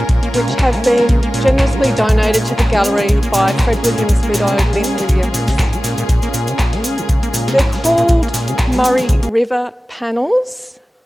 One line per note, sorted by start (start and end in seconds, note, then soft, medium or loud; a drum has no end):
0.00 9.29 G#3 medium
0.00 9.29 C#4 medium
0.00 9.29 F4 medium
0.00 2.05 A#4 medium
0.00 9.29 A#4 medium
0.00 9.29 F5 medium
0.00 9.29 G#5 medium
0.09 0.20 A#2 medium
0.09 kick loud
0.09 closed hi-hat medium
0.23 0.29 A#3 medium
0.23 closed hi-hat soft
0.34 0.49 A#2 medium
0.34 snare medium
0.34 closed hi-hat medium
0.34 open hi-hat loud
0.48 0.54 C#3 medium
0.48 closed hi-hat soft
0.59 0.74 A#2 medium
0.59 kick loud
0.59 snare loud
0.59 clap loud
0.59 closed hi-hat medium
0.73 0.85 A#3 loud
0.73 clap soft
0.73 open hi-hat medium
0.84 0.99 C#4 loud
0.84 closed hi-hat medium
0.84 open hi-hat loud
0.98 1.02 A#2 loud
0.98 snare soft
0.98 closed hi-hat soft
1.09 1.20 C#3 medium
1.09 kick loud
1.09 closed hi-hat medium
1.23 1.29 A#3 medium
1.23 closed hi-hat soft
1.34 1.49 A#2 medium
1.34 closed hi-hat medium
1.34 open hi-hat loud
1.48 1.61 C#3 medium
1.48 kick medium
1.48 closed hi-hat soft
1.59 1.74 G#2 loud
1.59 kick loud
1.59 snare loud
1.59 clap loud
1.59 closed hi-hat medium
1.73 1.79 A#3 medium
1.73 closed hi-hat soft
1.84 1.95 A#2 medium
1.84 snare soft
1.84 closed hi-hat medium
1.84 open hi-hat loud
1.98 2.04 A#2 medium
1.98 closed hi-hat soft
2.09 2.20 A#2 medium
2.09 9.29 G#4 medium
2.09 kick loud
2.09 closed hi-hat medium
2.09 cabasa soft
2.23 2.29 A#3 medium
2.23 closed hi-hat soft
2.23 cabasa soft
2.34 2.49 A#2 medium
2.34 closed hi-hat medium
2.34 open hi-hat loud
2.34 cabasa loud
2.47 2.54 C#3 medium
2.47 closed hi-hat soft
2.47 cabasa soft
2.59 2.74 A#2 medium
2.59 kick loud
2.59 snare loud
2.59 clap loud
2.59 closed hi-hat medium
2.59 cabasa soft
2.73 2.86 A#3 loud
2.73 snare soft
2.73 closed hi-hat soft
2.84 2.99 C#4 loud
2.84 closed hi-hat medium
2.84 open hi-hat loud
2.84 cabasa loud
2.98 3.02 A#2 loud
2.98 closed hi-hat soft
2.98 cabasa soft
3.09 3.20 C#3 medium
3.09 kick loud
3.09 closed hi-hat medium
3.09 cabasa medium
3.23 3.29 A#3 medium
3.23 closed hi-hat soft
3.23 cabasa soft
3.34 3.49 A#2 medium
3.34 closed hi-hat medium
3.34 open hi-hat loud
3.34 cabasa medium
3.48 3.61 C#3 medium
3.48 snare medium
3.48 closed hi-hat soft
3.48 cabasa soft
3.59 3.74 G#2 loud
3.59 kick loud
3.59 snare loud
3.59 clap loud
3.59 closed hi-hat medium
3.59 cabasa soft
3.73 3.79 A#3 medium
3.73 snare soft
3.73 closed hi-hat soft
3.73 cabasa soft
3.84 3.95 A#2 medium
3.84 snare medium
3.84 closed hi-hat medium
3.84 open hi-hat loud
3.84 cabasa medium
3.98 4.04 A#2 medium
3.98 closed hi-hat soft
3.98 cabasa soft
4.09 4.20 A#2 medium
4.09 kick loud
4.09 closed hi-hat medium
4.09 cabasa medium
4.23 4.29 A#3 medium
4.23 closed hi-hat soft
4.23 cabasa soft
4.34 4.49 A#2 medium
4.34 snare medium
4.34 closed hi-hat medium
4.34 open hi-hat loud
4.34 cabasa medium
4.47 4.54 C#3 medium
4.47 closed hi-hat soft
4.47 cabasa soft
4.59 4.74 A#2 medium
4.59 kick loud
4.59 snare loud
4.59 clap loud
4.59 closed hi-hat medium
4.59 cabasa medium
4.73 4.85 A#3 loud
4.73 open hi-hat medium
4.84 4.99 C#4 loud
4.84 closed hi-hat medium
4.84 open hi-hat loud
4.84 cabasa medium
4.98 5.02 A#2 loud
4.98 snare soft
4.98 closed hi-hat soft
4.98 cabasa soft
5.09 5.20 C#3 medium
5.09 kick loud
5.09 closed hi-hat medium
5.09 cabasa medium
5.23 5.29 A#3 medium
5.23 closed hi-hat soft
5.23 cabasa soft
5.34 5.50 A#2 medium
5.34 closed hi-hat medium
5.34 open hi-hat loud
5.34 cabasa medium
5.47 5.61 C#3 medium
5.47 kick medium
5.47 snare medium
5.47 closed hi-hat soft
5.47 cabasa soft
5.59 5.74 G#2 loud
5.59 kick loud
5.59 snare loud
5.59 clap loud
5.59 closed hi-hat medium
5.59 cabasa soft
5.73 5.79 A#3 medium
5.73 closed hi-hat soft
5.73 cabasa soft
5.84 5.95 A#2 medium
5.84 snare soft
5.84 closed hi-hat medium
5.84 open hi-hat loud
5.84 cabasa medium
5.98 6.04 A#2 medium
5.98 closed hi-hat soft
5.98 cabasa soft
6.09 6.20 A#2 medium
6.09 kick loud
6.09 closed hi-hat medium
6.09 cabasa soft
6.22 6.29 A#3 medium
6.22 closed hi-hat soft
6.22 cabasa soft
6.34 6.49 A#2 medium
6.34 closed hi-hat medium
6.34 open hi-hat loud
6.34 cabasa medium
6.47 6.54 C#3 medium
6.47 closed hi-hat soft
6.47 cabasa soft
6.59 6.74 A#2 medium
6.59 kick loud
6.59 snare loud
6.59 clap loud
6.59 closed hi-hat medium
6.59 cabasa soft
6.73 6.86 A#3 loud
6.73 snare soft
6.73 closed hi-hat soft
6.84 6.99 C#4 loud
6.84 closed hi-hat medium
6.84 open hi-hat loud
6.84 cabasa medium
6.98 7.02 A#2 loud
6.98 closed hi-hat soft
6.98 cabasa soft
7.09 7.20 C#3 medium
7.09 kick loud
7.09 closed hi-hat medium
7.09 cabasa medium
7.23 7.29 A#3 medium
7.23 closed hi-hat soft
7.23 cabasa soft
7.34 7.49 A#2 medium
7.34 closed hi-hat medium
7.34 open hi-hat loud
7.34 cabasa medium
7.48 7.61 C#3 medium
7.48 snare medium
7.48 closed hi-hat soft
7.48 cabasa soft
7.59 7.74 G#2 loud
7.59 kick loud
7.59 snare loud
7.59 clap loud
7.59 closed hi-hat medium
7.59 cabasa soft
7.72 7.79 A#3 medium
7.72 snare soft
7.72 closed hi-hat soft
7.72 cabasa soft
7.84 7.95 A#2 medium
7.84 snare soft
7.84 closed hi-hat medium
7.84 open hi-hat loud
7.84 cabasa medium
7.98 8.04 A#2 medium
7.98 closed hi-hat soft
7.98 cabasa soft
8.08 8.20 A#2 medium
8.08 kick loud
8.08 closed hi-hat medium
8.08 cabasa soft
8.23 8.29 A#3 medium
8.23 closed hi-hat soft
8.23 cabasa soft
8.34 8.49 A#2 medium
8.34 snare medium
8.34 closed hi-hat medium
8.34 open hi-hat loud
8.34 cabasa medium
8.48 8.54 C#3 medium
8.48 closed hi-hat soft
8.48 cabasa soft
8.58 8.74 A#2 medium
8.58 kick loud
8.58 snare loud
8.58 clap loud
8.58 closed hi-hat medium
8.58 cabasa medium
8.72 8.85 A#3 loud
8.72 clap soft
8.72 open hi-hat medium
8.72 cabasa soft
8.84 8.99 C#4 loud
8.84 snare soft
8.84 closed hi-hat medium
8.84 open hi-hat loud
8.84 cabasa loud
8.98 9.02 A#2 loud
8.98 snare soft
8.98 closed hi-hat soft
8.98 cabasa soft
9.09 9.20 C#3 medium
9.09 kick loud
9.09 closed hi-hat medium
9.09 cabasa medium
9.23 9.29 A#3 medium
9.23 closed hi-hat soft
9.23 cabasa soft